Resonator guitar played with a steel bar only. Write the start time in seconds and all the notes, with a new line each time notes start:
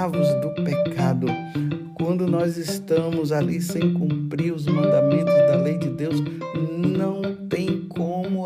0.13 D5
0.72 D5
0.99 F5
1.28 G5
4.68 D5
5.27 D5
6.13 A#4
6.41 C5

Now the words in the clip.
do pecado, quando nós estamos ali sem cumprir os mandamentos da lei de Deus, não tem como